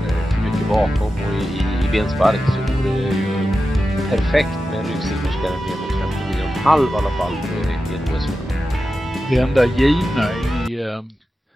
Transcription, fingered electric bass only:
0, 0, Header, 1, 2, 480
1, 0, Start_track
1, 0, Key_signature, 1, "minor"
1, 0, Tempo, 430725
1, 111, Time_signature, 4, 2, 24, 8
1, 11898, End_track
2, 0, Start_track
2, 0, Title_t, "Fingered electric bass"
2, 0, Program_c, 0, 33
2, 107, Note_on_c, 0, 28, 86
2, 331, Note_off_c, 0, 28, 0
2, 344, Note_on_c, 0, 33, 95
2, 791, Note_off_c, 0, 33, 0
2, 822, Note_on_c, 0, 38, 90
2, 1047, Note_off_c, 0, 38, 0
2, 1064, Note_on_c, 0, 28, 78
2, 1287, Note_off_c, 0, 28, 0
2, 1306, Note_on_c, 0, 33, 87
2, 1528, Note_off_c, 0, 33, 0
2, 1539, Note_on_c, 0, 28, 79
2, 1764, Note_off_c, 0, 28, 0
2, 1778, Note_on_c, 0, 35, 95
2, 2003, Note_off_c, 0, 35, 0
2, 2022, Note_on_c, 0, 38, 90
2, 2467, Note_off_c, 0, 38, 0
2, 2485, Note_on_c, 0, 36, 88
2, 2937, Note_off_c, 0, 36, 0
2, 2974, Note_on_c, 0, 48, 84
2, 3422, Note_off_c, 0, 48, 0
2, 3455, Note_on_c, 0, 43, 87
2, 3902, Note_off_c, 0, 43, 0
2, 3934, Note_on_c, 0, 38, 90
2, 4158, Note_off_c, 0, 38, 0
2, 4180, Note_on_c, 0, 43, 93
2, 4624, Note_off_c, 0, 43, 0
2, 4658, Note_on_c, 0, 40, 98
2, 5573, Note_off_c, 0, 40, 0
2, 5617, Note_on_c, 0, 38, 95
2, 5840, Note_off_c, 0, 38, 0
2, 5854, Note_on_c, 0, 28, 77
2, 6079, Note_off_c, 0, 28, 0
2, 6096, Note_on_c, 0, 28, 70
2, 6320, Note_off_c, 0, 28, 0
2, 6576, Note_on_c, 0, 31, 80
2, 7024, Note_off_c, 0, 31, 0
2, 7057, Note_on_c, 0, 28, 82
2, 7281, Note_off_c, 0, 28, 0
2, 7302, Note_on_c, 0, 33, 76
2, 7525, Note_off_c, 0, 33, 0
2, 7545, Note_on_c, 0, 28, 78
2, 7767, Note_off_c, 0, 28, 0
2, 7788, Note_on_c, 0, 28, 82
2, 8232, Note_off_c, 0, 28, 0
2, 8268, Note_on_c, 0, 33, 81
2, 8489, Note_off_c, 0, 33, 0
2, 8508, Note_on_c, 0, 28, 81
2, 8953, Note_off_c, 0, 28, 0
2, 8991, Note_on_c, 0, 38, 76
2, 9211, Note_off_c, 0, 38, 0
2, 9228, Note_on_c, 0, 28, 71
2, 9450, Note_off_c, 0, 28, 0
2, 9471, Note_on_c, 0, 28, 92
2, 9692, Note_off_c, 0, 28, 0
2, 9711, Note_on_c, 0, 28, 82
2, 9932, Note_off_c, 0, 28, 0
2, 9949, Note_on_c, 0, 28, 75
2, 10171, Note_off_c, 0, 28, 0
2, 10420, Note_on_c, 0, 31, 79
2, 10871, Note_off_c, 0, 31, 0
2, 10908, Note_on_c, 0, 28, 78
2, 11131, Note_off_c, 0, 28, 0
2, 11139, Note_on_c, 0, 33, 86
2, 11367, Note_off_c, 0, 33, 0
2, 11390, Note_on_c, 0, 28, 76
2, 11612, Note_off_c, 0, 28, 0
2, 11619, Note_on_c, 0, 28, 74
2, 11898, Note_off_c, 0, 28, 0
2, 11898, End_track
0, 0, End_of_file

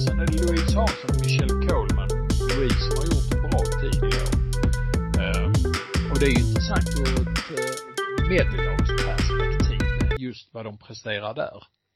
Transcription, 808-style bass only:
0, 0, Header, 1, 2, 480
1, 0, Start_track
1, 0, Key_signature, 1, "minor"
1, 0, Tempo, 405405
1, 85, Time_signature, 4, 2, 24, 8
1, 12037, End_track
2, 0, Start_track
2, 0, Title_t, "808-style bass"
2, 0, Program_c, 0, 38
2, 85, Note_on_c, 0, 36, 113
2, 315, Note_off_c, 0, 36, 0
2, 326, Note_on_c, 0, 36, 99
2, 786, Note_off_c, 0, 36, 0
2, 805, Note_on_c, 0, 36, 106
2, 1036, Note_off_c, 0, 36, 0
2, 1284, Note_on_c, 0, 48, 105
2, 1630, Note_off_c, 0, 48, 0
2, 1645, Note_on_c, 0, 36, 104
2, 1991, Note_off_c, 0, 36, 0
2, 2005, Note_on_c, 0, 28, 106
2, 2235, Note_off_c, 0, 28, 0
2, 2246, Note_on_c, 0, 28, 110
2, 2604, Note_on_c, 0, 31, 99
2, 2622, Note_off_c, 0, 28, 0
2, 2719, Note_off_c, 0, 31, 0
2, 2724, Note_on_c, 0, 27, 106
2, 3185, Note_off_c, 0, 27, 0
2, 3204, Note_on_c, 0, 27, 106
2, 3565, Note_on_c, 0, 31, 100
2, 3582, Note_off_c, 0, 27, 0
2, 3679, Note_off_c, 0, 31, 0
2, 3685, Note_on_c, 0, 28, 103
2, 3915, Note_off_c, 0, 28, 0
2, 3924, Note_on_c, 0, 28, 115
2, 4155, Note_off_c, 0, 28, 0
2, 4166, Note_on_c, 0, 28, 101
2, 4626, Note_off_c, 0, 28, 0
2, 4645, Note_on_c, 0, 28, 101
2, 5106, Note_off_c, 0, 28, 0
2, 5124, Note_on_c, 0, 28, 104
2, 5470, Note_off_c, 0, 28, 0
2, 5485, Note_on_c, 0, 28, 103
2, 5831, Note_off_c, 0, 28, 0
2, 5845, Note_on_c, 0, 33, 113
2, 6075, Note_off_c, 0, 33, 0
2, 6086, Note_on_c, 0, 33, 107
2, 6445, Note_on_c, 0, 45, 98
2, 6462, Note_off_c, 0, 33, 0
2, 6559, Note_off_c, 0, 45, 0
2, 6565, Note_on_c, 0, 40, 104
2, 6795, Note_off_c, 0, 40, 0
2, 7044, Note_on_c, 0, 33, 107
2, 7505, Note_off_c, 0, 33, 0
2, 7526, Note_on_c, 0, 45, 106
2, 7756, Note_off_c, 0, 45, 0
2, 7765, Note_on_c, 0, 33, 109
2, 7995, Note_off_c, 0, 33, 0
2, 8006, Note_on_c, 0, 33, 104
2, 8466, Note_off_c, 0, 33, 0
2, 8485, Note_on_c, 0, 33, 104
2, 8715, Note_off_c, 0, 33, 0
2, 9685, Note_on_c, 0, 28, 114
2, 9915, Note_off_c, 0, 28, 0
2, 9926, Note_on_c, 0, 28, 106
2, 10284, Note_on_c, 0, 31, 97
2, 10302, Note_off_c, 0, 28, 0
2, 10399, Note_off_c, 0, 31, 0
2, 10405, Note_on_c, 0, 27, 105
2, 10866, Note_off_c, 0, 27, 0
2, 10884, Note_on_c, 0, 27, 104
2, 11245, Note_on_c, 0, 31, 103
2, 11263, Note_off_c, 0, 27, 0
2, 11359, Note_off_c, 0, 31, 0
2, 11366, Note_on_c, 0, 28, 102
2, 11596, Note_off_c, 0, 28, 0
2, 11605, Note_on_c, 0, 28, 115
2, 11835, Note_off_c, 0, 28, 0
2, 11846, Note_on_c, 0, 28, 103
2, 12037, Note_off_c, 0, 28, 0
2, 12037, End_track
0, 0, End_of_file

